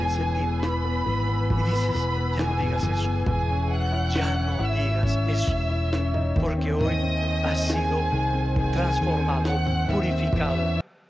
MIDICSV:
0, 0, Header, 1, 7, 480
1, 0, Start_track
1, 0, Tempo, 882353
1, 1778, Time_signature, 4, 2, 24, 8
1, 5880, End_track
2, 0, Start_track
2, 0, Title_t, "Violin section"
2, 0, Program_c, 0, 48
2, 0, Note_on_c, 0, 68, 81
2, 0, Note_on_c, 0, 80, 101
2, 342, Note_off_c, 0, 80, 0
2, 344, Note_off_c, 0, 68, 0
2, 347, Note_on_c, 0, 83, 95
2, 351, Note_on_c, 0, 71, 71
2, 821, Note_off_c, 0, 83, 0
2, 825, Note_off_c, 0, 71, 0
2, 828, Note_on_c, 0, 83, 99
2, 830, Note_on_c, 0, 71, 79
2, 1281, Note_off_c, 0, 83, 0
2, 1283, Note_off_c, 0, 71, 0
2, 1309, Note_on_c, 0, 80, 93
2, 1312, Note_on_c, 0, 68, 73
2, 1779, Note_off_c, 0, 80, 0
2, 1785, Note_off_c, 0, 68, 0
2, 1785, Note_on_c, 0, 80, 94
2, 1791, Note_on_c, 0, 68, 76
2, 2005, Note_off_c, 0, 80, 0
2, 2008, Note_off_c, 0, 68, 0
2, 2023, Note_on_c, 0, 78, 90
2, 2027, Note_on_c, 0, 90, 75
2, 2501, Note_off_c, 0, 78, 0
2, 2503, Note_off_c, 0, 90, 0
2, 2506, Note_on_c, 0, 76, 77
2, 2511, Note_on_c, 0, 88, 64
2, 2741, Note_off_c, 0, 76, 0
2, 2745, Note_off_c, 0, 88, 0
2, 2747, Note_on_c, 0, 76, 87
2, 2753, Note_on_c, 0, 88, 66
2, 3441, Note_off_c, 0, 76, 0
2, 3444, Note_off_c, 0, 88, 0
2, 3713, Note_on_c, 0, 87, 83
2, 3715, Note_on_c, 0, 75, 104
2, 4164, Note_off_c, 0, 87, 0
2, 4165, Note_off_c, 0, 75, 0
2, 4189, Note_on_c, 0, 68, 85
2, 4190, Note_on_c, 0, 80, 106
2, 4663, Note_off_c, 0, 68, 0
2, 4663, Note_off_c, 0, 80, 0
2, 4669, Note_on_c, 0, 80, 111
2, 4671, Note_on_c, 0, 68, 91
2, 5122, Note_off_c, 0, 80, 0
2, 5123, Note_off_c, 0, 68, 0
2, 5148, Note_on_c, 0, 78, 96
2, 5152, Note_on_c, 0, 90, 86
2, 5383, Note_off_c, 0, 78, 0
2, 5385, Note_off_c, 0, 90, 0
2, 5389, Note_on_c, 0, 76, 98
2, 5390, Note_on_c, 0, 88, 69
2, 5880, Note_off_c, 0, 76, 0
2, 5880, Note_off_c, 0, 88, 0
2, 5880, End_track
3, 0, Start_track
3, 0, Title_t, "Ambient pad"
3, 0, Program_c, 1, 92
3, 0, Note_on_c, 1, 71, 75
3, 0, Note_on_c, 1, 80, 76
3, 0, Note_on_c, 1, 88, 84
3, 1758, Note_off_c, 1, 80, 0
3, 1759, Note_off_c, 1, 71, 0
3, 1760, Note_off_c, 1, 88, 0
3, 1780, Note_on_c, 1, 73, 81
3, 1781, Note_on_c, 1, 76, 74
3, 3443, Note_off_c, 1, 73, 0
3, 3443, Note_off_c, 1, 76, 0
3, 3464, Note_on_c, 1, 80, 72
3, 3465, Note_on_c, 1, 72, 76
3, 4412, Note_off_c, 1, 80, 0
3, 4419, Note_on_c, 1, 78, 71
3, 5600, Note_off_c, 1, 72, 0
3, 5607, Note_off_c, 1, 78, 0
3, 5620, Note_on_c, 1, 73, 78
3, 5620, Note_on_c, 1, 80, 73
3, 5880, Note_off_c, 1, 73, 0
3, 5880, Note_off_c, 1, 80, 0
3, 5880, End_track
4, 0, Start_track
4, 0, Title_t, "Cello section"
4, 0, Program_c, 2, 48
4, 5858, Note_on_c, 2, 59, 82
4, 5880, Note_off_c, 2, 59, 0
4, 5880, End_track
5, 0, Start_track
5, 0, Title_t, "Grand piano"
5, 0, Program_c, 3, 0
5, 0, Control_c, 3, 64, 127
5, 0, Note_on_c, 3, 52, 66
5, 0, Note_on_c, 3, 59, 52
5, 93, Note_off_c, 3, 52, 0
5, 101, Note_on_c, 3, 52, 55
5, 212, Note_off_c, 3, 59, 0
5, 221, Note_on_c, 3, 59, 54
5, 332, Note_off_c, 3, 52, 0
5, 340, Note_on_c, 3, 52, 54
5, 452, Note_off_c, 3, 59, 0
5, 460, Note_on_c, 3, 59, 56
5, 569, Note_off_c, 3, 52, 0
5, 577, Note_on_c, 3, 52, 53
5, 693, Note_off_c, 3, 59, 0
5, 701, Note_on_c, 3, 59, 50
5, 811, Note_off_c, 3, 52, 0
5, 820, Note_on_c, 3, 52, 64
5, 933, Note_off_c, 3, 59, 0
5, 941, Note_on_c, 3, 59, 53
5, 1048, Note_off_c, 3, 52, 0
5, 1057, Note_on_c, 3, 52, 51
5, 1172, Note_off_c, 3, 59, 0
5, 1180, Note_on_c, 3, 59, 53
5, 1291, Note_off_c, 3, 52, 0
5, 1299, Note_on_c, 3, 52, 52
5, 1408, Note_off_c, 3, 59, 0
5, 1416, Note_on_c, 3, 59, 54
5, 1529, Note_off_c, 3, 52, 0
5, 1537, Note_on_c, 3, 52, 54
5, 1648, Note_off_c, 3, 59, 0
5, 1656, Note_on_c, 3, 59, 53
5, 1769, Note_off_c, 3, 52, 0
5, 1774, Note_off_c, 3, 59, 0
5, 1777, Note_on_c, 3, 52, 67
5, 1786, Control_c, 3, 64, 0
5, 1870, Control_c, 3, 64, 127
5, 1898, Note_on_c, 3, 61, 51
5, 2135, Note_on_c, 3, 64, 57
5, 2251, Note_off_c, 3, 61, 0
5, 2260, Note_on_c, 3, 61, 54
5, 2488, Note_off_c, 3, 64, 0
5, 2496, Note_on_c, 3, 64, 58
5, 2729, Note_off_c, 3, 61, 0
5, 2737, Note_on_c, 3, 61, 75
5, 2854, Note_off_c, 3, 64, 0
5, 2862, Note_on_c, 3, 64, 50
5, 3091, Note_off_c, 3, 64, 0
5, 3099, Note_on_c, 3, 64, 52
5, 3212, Note_off_c, 3, 61, 0
5, 3220, Note_on_c, 3, 61, 57
5, 3341, Note_on_c, 3, 63, 58
5, 3436, Note_off_c, 3, 52, 0
5, 3448, Note_off_c, 3, 64, 0
5, 3452, Note_off_c, 3, 61, 0
5, 3456, Note_off_c, 3, 63, 0
5, 3462, Note_on_c, 3, 51, 67
5, 3466, Control_c, 3, 64, 0
5, 3553, Control_c, 3, 64, 127
5, 3578, Note_on_c, 3, 60, 53
5, 3689, Note_off_c, 3, 51, 0
5, 3698, Note_on_c, 3, 51, 64
5, 3812, Note_off_c, 3, 60, 0
5, 3820, Note_on_c, 3, 60, 56
5, 3928, Note_off_c, 3, 51, 0
5, 3936, Note_on_c, 3, 51, 57
5, 4046, Note_off_c, 3, 60, 0
5, 4054, Note_on_c, 3, 60, 55
5, 4173, Note_off_c, 3, 51, 0
5, 4181, Note_on_c, 3, 51, 58
5, 4292, Note_off_c, 3, 60, 0
5, 4300, Note_on_c, 3, 60, 55
5, 4410, Note_off_c, 3, 51, 0
5, 4419, Note_on_c, 3, 51, 67
5, 4528, Note_off_c, 3, 60, 0
5, 4536, Note_on_c, 3, 60, 52
5, 4646, Note_off_c, 3, 51, 0
5, 4654, Note_on_c, 3, 51, 57
5, 4766, Note_off_c, 3, 60, 0
5, 4774, Note_on_c, 3, 60, 55
5, 4890, Note_off_c, 3, 51, 0
5, 4898, Note_on_c, 3, 51, 55
5, 5004, Note_off_c, 3, 60, 0
5, 5013, Note_on_c, 3, 60, 52
5, 5128, Note_off_c, 3, 51, 0
5, 5136, Note_on_c, 3, 51, 59
5, 5249, Note_off_c, 3, 60, 0
5, 5257, Note_on_c, 3, 60, 54
5, 5369, Note_off_c, 3, 51, 0
5, 5377, Note_on_c, 3, 51, 68
5, 5491, Note_off_c, 3, 60, 0
5, 5499, Note_on_c, 3, 60, 52
5, 5610, Note_off_c, 3, 51, 0
5, 5615, Note_off_c, 3, 60, 0
5, 5618, Note_on_c, 3, 52, 68
5, 5625, Control_c, 3, 64, 0
5, 5711, Control_c, 3, 64, 127
5, 5736, Note_on_c, 3, 61, 54
5, 5856, Note_on_c, 3, 64, 57
5, 5880, Note_off_c, 3, 52, 0
5, 5880, Note_off_c, 3, 61, 0
5, 5880, Note_off_c, 3, 64, 0
5, 5880, End_track
6, 0, Start_track
6, 0, Title_t, "Fingered electric bass"
6, 0, Program_c, 4, 33
6, 0, Note_on_c, 4, 28, 103
6, 556, Note_off_c, 4, 28, 0
6, 578, Note_on_c, 4, 32, 85
6, 1036, Note_off_c, 4, 32, 0
6, 1059, Note_on_c, 4, 28, 88
6, 1517, Note_off_c, 4, 28, 0
6, 1536, Note_on_c, 4, 30, 88
6, 1761, Note_off_c, 4, 30, 0
6, 1778, Note_on_c, 4, 28, 95
6, 2476, Note_off_c, 4, 28, 0
6, 2498, Note_on_c, 4, 32, 96
6, 2956, Note_off_c, 4, 32, 0
6, 2979, Note_on_c, 4, 28, 97
6, 3437, Note_off_c, 4, 28, 0
6, 3460, Note_on_c, 4, 39, 94
6, 4397, Note_off_c, 4, 39, 0
6, 4420, Note_on_c, 4, 36, 93
6, 4877, Note_off_c, 4, 36, 0
6, 4902, Note_on_c, 4, 39, 96
6, 5358, Note_off_c, 4, 39, 0
6, 5381, Note_on_c, 4, 39, 100
6, 5603, Note_off_c, 4, 39, 0
6, 5619, Note_on_c, 4, 40, 104
6, 5880, Note_off_c, 4, 40, 0
6, 5880, End_track
7, 0, Start_track
7, 0, Title_t, "Drums"
7, 342, Note_on_c, 9, 38, 107
7, 397, Note_off_c, 9, 38, 0
7, 816, Note_on_c, 9, 36, 83
7, 816, Note_on_c, 9, 43, 63
7, 870, Note_off_c, 9, 43, 0
7, 871, Note_off_c, 9, 36, 0
7, 1301, Note_on_c, 9, 38, 107
7, 1355, Note_off_c, 9, 38, 0
7, 1417, Note_on_c, 9, 43, 69
7, 1471, Note_off_c, 9, 43, 0
7, 1538, Note_on_c, 9, 43, 66
7, 1592, Note_off_c, 9, 43, 0
7, 1776, Note_on_c, 9, 43, 121
7, 1777, Note_on_c, 9, 36, 118
7, 1831, Note_off_c, 9, 36, 0
7, 1831, Note_off_c, 9, 43, 0
7, 2261, Note_on_c, 9, 38, 104
7, 2316, Note_off_c, 9, 38, 0
7, 2737, Note_on_c, 9, 36, 80
7, 2737, Note_on_c, 9, 43, 58
7, 2791, Note_off_c, 9, 36, 0
7, 2791, Note_off_c, 9, 43, 0
7, 2979, Note_on_c, 9, 36, 95
7, 3033, Note_off_c, 9, 36, 0
7, 3225, Note_on_c, 9, 38, 111
7, 3279, Note_off_c, 9, 38, 0
7, 3341, Note_on_c, 9, 43, 64
7, 3395, Note_off_c, 9, 43, 0
7, 3459, Note_on_c, 9, 36, 109
7, 3462, Note_on_c, 9, 43, 74
7, 3514, Note_off_c, 9, 36, 0
7, 3517, Note_off_c, 9, 43, 0
7, 3703, Note_on_c, 9, 43, 121
7, 3757, Note_off_c, 9, 43, 0
7, 4187, Note_on_c, 9, 38, 112
7, 4242, Note_off_c, 9, 38, 0
7, 4658, Note_on_c, 9, 36, 88
7, 4658, Note_on_c, 9, 43, 63
7, 4713, Note_off_c, 9, 36, 0
7, 4713, Note_off_c, 9, 43, 0
7, 5142, Note_on_c, 9, 38, 114
7, 5197, Note_off_c, 9, 38, 0
7, 5259, Note_on_c, 9, 43, 66
7, 5314, Note_off_c, 9, 43, 0
7, 5380, Note_on_c, 9, 43, 69
7, 5435, Note_off_c, 9, 43, 0
7, 5618, Note_on_c, 9, 43, 118
7, 5619, Note_on_c, 9, 36, 113
7, 5673, Note_off_c, 9, 36, 0
7, 5673, Note_off_c, 9, 43, 0
7, 5880, End_track
0, 0, End_of_file